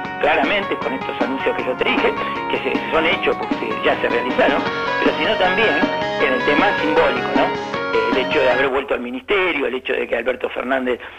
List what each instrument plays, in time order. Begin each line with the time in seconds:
0.04 fingered electric bass F#1, clean electric guitar F#3 G#3 C#4 F#4 A#4, kick, closed hi-hat
0.23 fingered electric bass F#1, clean electric guitar C#4 F#4 A#4, closed hi-hat
0.34 clean electric guitar G#4
0.42 fingered electric bass F#1, clean electric guitar G#3 C#4 F#4 A#4, snare, closed hi-hat
0.62 fingered electric bass F#1, clean electric guitar C#4 F#4 A#4 C#5, kick, closed hi-hat
0.80 fingered electric bass F#1, clean electric guitar F#3 G#3 C#4 F#4 A#4, kick, closed hi-hat
1.00 fingered electric bass F#1, clean electric guitar C#4 F#4 G#4 A#4, kick, closed hi-hat
1.19 fingered electric bass F#1, clean electric guitar G#3 C#4 F#4 A#4, snare, closed hi-hat
1.39 fingered electric bass F#1, clean electric guitar C#4 F#4 A#4, kick, closed hi-hat
1.57 fingered electric bass C#2, clean electric guitar C#3 F3 G#3 C#4 F4 A#4, kick, closed hi-hat
1.77 fingered electric bass C#2, clean electric guitar G#3 C#4 F4 A#4, closed hi-hat
1.88 clean electric guitar G#4
1.96 fingered electric bass C#2, clean electric guitar G#3 C#4 F4 A#4, snare, closed hi-hat
2.15 fingered electric bass C#2, clean electric guitar G#3 C#4 F4 A#4 C#5, kick, closed hi-hat
2.35 fingered electric bass C#2, clean electric guitar C#3 F3 G#3 C#4 F4 A#4, kick, closed hi-hat
2.54 fingered electric bass C#2, clean electric guitar G#3 C#4 F4 G#4 A#4, kick, closed hi-hat
2.73 fingered electric bass C#2, clean electric guitar G#3 C#4 F4 A#4, snare, closed hi-hat
2.92 fingered electric bass C#2, clean electric guitar G#3 C#4 F4 A#4, closed hi-hat
3.11 fingered electric bass B1, clean electric guitar B2 D#3 G#3 D#4 F#4, kick, closed hi-hat
3.31 fingered electric bass B1, clean electric guitar G#3 D#4 F#4, closed hi-hat
3.43 clean electric guitar G#4
3.50 fingered electric bass B1, clean electric guitar D#3 G#3 D#4 F#4 A#4, snare, closed hi-hat
3.69 fingered electric bass B1, clean electric guitar G#3 D#4 F#4 C#5, kick, closed hi-hat
3.88 fingered electric bass B1, clean electric guitar B2 D#3 G#3 D#4 F#4 B4, kick, snare
4.07 fingered electric bass B1, clean electric guitar G#3 D#4 F#4 B4, snare
4.26 fingered electric bass B1, clean electric guitar D#3 G#3 D#4 F#4, snare
4.30 clean electric guitar A#4
4.39 snare
4.46 fingered electric bass B1, clean electric guitar G#3 D#4 F#4 G#4, snare
4.58 snare
4.65 fingered electric bass F#1, clean electric guitar F#3 A#3 C#4 F#4 C#5, lead electric guitar A#4, kick, crash
4.84 fingered electric bass F#1, clean electric guitar A#3 C#4 F#4 B4, lead electric guitar C#5, hi-hat pedal, open hi-hat
5.04 fingered electric bass F#1, clean electric guitar F#3 A#3 C#4 F#4 A#4, lead electric guitar D#5, snare, hi-hat pedal, open hi-hat
5.23 fingered electric bass F#1, clean electric guitar A#3 C#4 F#4 A#4, lead electric guitar D#5, kick, hi-hat pedal, open hi-hat
5.42 fingered electric bass F#1, clean electric guitar F#3 A#3 C#4 F#4 G#4, lead electric guitar C#5, hi-hat pedal, open hi-hat
5.62 fingered electric bass F#1, clean electric guitar A#3 C#4 F#4, kick, hi-hat pedal, open hi-hat
5.81 fingered electric bass F#1, clean electric guitar F#3 A#3 C#4 F#4 A#4, lead electric guitar D#5, snare, hi-hat pedal, open hi-hat
5.99 fingered electric bass C#2, clean electric guitar G#3 C#4 D#4 G#4, kick, hi-hat pedal, open hi-hat
6.20 clean electric guitar C#3 G#3 C#4 D#4 C#5, lead electric guitar C#5, hi-hat pedal, open hi-hat
6.39 fingered electric bass C#2, clean electric guitar G#3 C#4 D#4 B4, hi-hat pedal, open hi-hat
6.58 fingered electric bass C#2, clean electric guitar C#3 G#3 C#4 D#4 A#4, lead electric guitar C#5, snare, hi-hat pedal, open hi-hat
6.77 fingered electric bass C#2, clean electric guitar G#3 C#4 D#4 A#4, lead electric guitar B4, kick, hi-hat pedal, open hi-hat
6.96 fingered electric bass C#2, clean electric guitar C#3 G#3 C#4 D#4 G#4, lead electric guitar A#4, hi-hat pedal, open hi-hat
7.15 fingered electric bass C#2, clean electric guitar G#3 C#4 D#4 F#4, lead electric guitar G#4, kick, hi-hat pedal, open hi-hat
7.35 fingered electric bass C#2, clean electric guitar C#3 G#3 C#4 D#4 A#4, snare, hi-hat pedal, open hi-hat
7.55 fingered electric bass F1, clean electric guitar G#3 C#4 D#4 G#4, kick, hi-hat pedal, open hi-hat
7.74 fingered electric bass F#1, clean electric guitar F#2 C#3 F#3 A#3 C#4 C#5, lead electric guitar A#4, kick, hi-hat pedal, open hi-hat
7.93 fingered electric bass F#1, clean electric guitar F#3 A#3 C#4 B4, hi-hat pedal, open hi-hat
8.12 fingered electric bass F#1, clean electric guitar F#2 C#3 F#3 A#3 C#4 A#4, lead electric guitar D#5, snare, hi-hat pedal, open hi-hat
8.31 fingered electric bass F#1, clean electric guitar F#3 A#3 C#4 A#4, kick, hi-hat pedal, open hi-hat
8.51 fingered electric bass F#1, clean electric guitar C#3 F#3 A#3 C#4 G#4, lead electric guitar C#5, hi-hat pedal, open hi-hat